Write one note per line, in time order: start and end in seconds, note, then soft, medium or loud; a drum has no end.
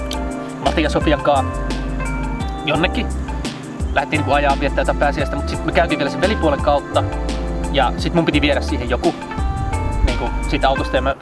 0.00 9.33 C3 medium
0.00 3.76 D#3 medium
0.00 0.11 A#3 medium
0.00 3.76 A#3 medium
0.00 0.12 C4 medium
0.00 0.11 D#4 medium
0.00 0.12 D5 medium
0.00 0.61 D5 loud
0.00 3.75 D5 medium
0.11 0.27 A#1 medium
0.11 1.30 C3 medium
0.11 1.32 D#3 medium
0.11 1.31 A#3 medium
0.11 low woodblock medium
0.11 shaker soft
0.16 1.33 F5 loud
0.31 0.41 D4 medium
0.31 shaker soft
0.48 0.64 D#4 medium
0.48 shaker soft
0.66 0.94 C2 loud
0.66 1.01 D5 loud
0.66 snare medium
0.66 low woodblock medium
0.66 shaker medium
0.84 0.99 G4 medium
0.84 shaker soft
1.00 1.15 C2 loud
1.00 1.17 C4 medium
1.00 1.99 C5 loud
1.00 kick loud
1.00 shaker soft
1.19 low woodblock medium
1.19 shaker soft
1.33 1.50 F2 medium
1.33 2.70 C3 loud
1.33 2.71 D#3 medium
1.33 2.71 A#3 medium
1.33 1.45 D4 medium
1.33 shaker medium
1.39 2.73 D5 loud
1.53 2.35 G1 loud
1.53 1.68 D#4 medium
1.53 shaker soft
1.70 snare medium
1.70 low woodblock medium
1.70 shaker soft
1.88 2.04 G4 medium
1.88 shaker soft
2.00 2.05 C5 medium
2.05 2.22 C4 medium
2.05 2.41 A#4 loud
2.05 shaker medium
2.23 low woodblock medium
2.23 shaker soft
2.40 2.50 D4 medium
2.40 3.06 G4 medium
2.40 kick loud
2.40 shaker soft
2.58 2.73 D#4 medium
2.58 shaker soft
2.74 3.22 C2 loud
2.74 3.05 C3 loud
2.74 3.06 D#3 medium
2.74 3.05 A#3 medium
2.74 2.92 D4 loud
2.74 3.06 D5 loud
2.74 kick medium
2.74 low woodblock medium
2.74 shaker medium
2.93 3.02 D#4 medium
2.93 shaker soft
3.10 3.26 G4 loud
3.10 shaker soft
3.28 3.41 A#1 medium
3.28 low woodblock medium
3.28 shaker soft
3.45 3.61 G4 medium
3.45 snare medium
3.45 shaker medium
3.63 3.78 G4 loud
3.63 shaker soft
3.79 3.94 D2 medium
3.79 9.34 F3 medium
3.79 3.96 C4 medium
3.79 11.12 D5 medium
3.79 9.33 E5 loud
3.79 kick loud
3.79 shaker soft
3.98 low woodblock medium
3.98 shaker soft
4.14 4.29 G2 loud
4.14 4.33 D3 medium
4.14 4.34 C4 medium
4.14 4.24 D4 medium
4.14 4.34 F4 medium
4.14 4.35 E5 loud
4.14 shaker medium
4.18 5.20 A4 loud
4.33 5.14 A1 loud
4.33 4.48 E4 medium
4.33 shaker soft
4.49 4.59 D4 medium
4.49 snare medium
4.49 low woodblock medium
4.49 shaker soft
4.68 4.83 F4 medium
4.68 shaker soft
4.85 5.01 C4 medium
4.85 shaker medium
5.02 low woodblock medium
5.02 shaker soft
5.19 5.29 D4 medium
5.19 5.86 E5 loud
5.19 kick loud
5.19 shaker soft
5.37 5.51 D2 loud
5.37 5.53 E4 medium
5.37 shaker soft
5.52 5.68 D3 medium
5.52 5.69 C4 medium
5.52 5.64 D4 medium
5.52 5.70 F4 medium
5.52 5.70 E5 medium
5.52 kick medium
5.52 low woodblock medium
5.52 shaker medium
5.69 5.86 C2 loud
5.69 6.88 D3 medium
5.69 6.90 F3 medium
5.69 6.89 C4 medium
5.69 5.87 F4 medium
5.69 shaker soft
5.75 6.91 G5 medium
5.89 6.05 C4 medium
5.89 6.16 D5 loud
5.89 shaker soft
6.07 low woodblock medium
6.07 shaker soft
6.19 6.25 D5 medium
6.23 6.52 D2 loud
6.23 6.34 D4 medium
6.23 6.90 C5 medium
6.23 snare medium
6.23 shaker medium
6.43 6.57 E4 medium
6.43 shaker soft
6.58 6.73 D2 medium
6.58 6.69 D4 medium
6.58 kick loud
6.58 low woodblock medium
6.58 shaker soft
6.76 6.92 F4 medium
6.76 shaker soft
6.90 7.08 G2 loud
6.90 8.27 D3 loud
6.90 8.29 F3 loud
6.90 8.28 C4 medium
6.90 7.10 C4 medium
6.95 8.30 E5 loud
6.95 shaker medium
7.12 7.93 A1 loud
7.12 low woodblock medium
7.12 shaker soft
7.28 7.38 D4 medium
7.28 snare medium
7.28 shaker soft
7.46 7.62 E4 medium
7.46 shaker soft
7.63 7.73 D4 medium
7.63 low woodblock medium
7.63 shaker medium
7.81 7.97 F4 medium
7.81 shaker soft
7.98 8.15 C4 medium
7.98 kick loud
7.98 shaker soft
8.17 low woodblock medium
8.17 shaker soft
8.32 8.80 D2 loud
8.32 8.63 D3 loud
8.32 8.64 F3 medium
8.32 8.63 C4 loud
8.32 8.43 D4 medium
8.32 8.64 E5 loud
8.32 kick medium
8.32 shaker medium
8.52 8.67 E4 medium
8.52 shaker soft
8.68 8.78 D4 medium
8.68 low woodblock medium
8.68 shaker soft
8.86 9.00 C2 medium
8.86 9.02 F4 medium
8.86 shaker soft
9.03 9.19 C4 medium
9.03 snare medium
9.03 shaker medium
9.22 low woodblock medium
9.22 shaker soft
9.31 9.38 A4 medium
9.38 9.52 C2 medium
9.38 11.12 C3 medium
9.38 11.12 D#3 medium
9.38 11.12 A#3 medium
9.38 9.48 D4 medium
9.38 9.74 G4 loud
9.38 kick loud
9.38 shaker soft
9.57 9.72 D#4 medium
9.57 shaker soft
9.71 9.87 F2 loud
9.71 9.91 C3 loud
9.71 9.92 A#3 medium
9.71 9.83 D4 medium
9.71 9.92 D#4 medium
9.71 10.07 A4 loud
9.71 9.93 D5 loud
9.71 low woodblock medium
9.71 shaker medium
9.91 10.72 G1 loud
9.91 10.06 G4 medium
9.91 shaker soft
10.08 10.25 C4 medium
10.08 10.75 A#4 loud
10.08 snare medium
10.08 shaker soft
10.27 low woodblock medium
10.27 shaker soft
10.43 10.52 D4 medium
10.43 shaker medium
10.61 10.76 D#4 medium
10.61 shaker soft
10.76 10.88 D4 medium
10.76 11.12 C5 loud
10.76 kick loud
10.76 low woodblock medium
10.76 shaker soft
10.96 11.09 C2 loud
10.96 11.11 G4 medium
10.96 shaker soft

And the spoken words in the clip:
Matti ja Sofian kanssa jonnekin. Lähdettiin niin ajaa viettää jotain pääsiäistä, mutta sitten me käytiin vielä sen velipuolen kautta. Ja sitten mun piti viedä siihen joku niin kuin siitä autosta ja mä